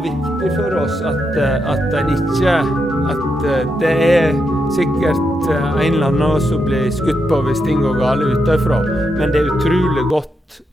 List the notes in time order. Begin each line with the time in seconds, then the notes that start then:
0.08 D2 D3 B3
0.24 A4
0.40 E2 E3 C#5
0.56 B4
0.72 F#2 F#3 A3 A4
1.03 D2 D3 B4
1.19 C#5
1.34 B1 B2 G3 D5
1.66 G1 G2 B3 C#5
1.81 B4
1.97 A1 A2 C#4 A4
2.29 B1 B2 G4
2.44 F#4
2.60 C#2 C#3 G4
2.76 B4
2.91 E2 E3 A4
3.05 G4
3.22 D2 D3 D4 F#4
3.37 C#4
3.53 C#2 C#3 B3
3.69 A3
3.85 C#2 C#3 C#4 G#4
4.01 C#2 C#3
4.17 E2 E3
4.32 D2 D3
4.48 C#2 C#3 F#4
4.80 D2 D3
4.96 E2 E3
5.09 F#2 F#3 E4
5.42 E2 E3 F#4
5.57 D2 D3
5.72 C#2 C#3 F3 G#4
6.05 B1 B2
6.20 A1 A2
6.36 B1 B2 G#3
6.51 D2 D3
6.67 C#2 C#3
6.83 B1 B2
7.00 A1 A2 F#3 A4
7.15 G#4
7.31 F#4
7.46 E4
7.61 C#2 C#3 G#3 E4
7.76 G#4
7.93 B4
8.08 A4
8.24 B1 B2 G#4
8.57 A4
8.72 B4
8.87 A1 A2 C#5
9.18 B1 B2 B4
9.35 A4
9.50 C2 C3 D#4 G#4
9.83 F#4
9.99 E4